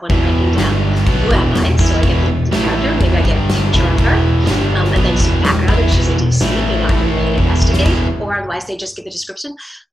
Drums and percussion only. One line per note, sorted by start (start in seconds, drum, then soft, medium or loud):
0.10 kick medium
0.10 crash medium
0.58 snare loud
0.58 crash medium
0.95 snare soft
1.07 kick loud
1.07 crash medium
1.31 kick medium
1.55 snare loud
1.55 crash medium
1.79 kick loud
1.79 snare soft
2.03 kick loud
2.03 crash medium
2.53 snare loud
2.53 crash medium
3.01 kick loud
3.01 crash medium
3.25 kick loud
3.49 snare loud
3.49 crash medium
3.74 kick medium
3.74 snare soft
3.98 kick loud
3.98 crash medium
4.47 snare loud
4.47 crash medium
4.84 snare soft
4.96 kick medium
4.96 crash medium
5.20 kick medium
5.45 snare loud
5.45 crash medium
5.68 kick loud
5.68 snare soft
5.92 kick loud
5.92 crash medium
6.41 snare loud
6.41 crash medium
6.89 kick medium
6.89 crash medium
7.38 kick medium
7.62 kick medium
7.73 snare medium
7.86 kick loud
7.86 china medium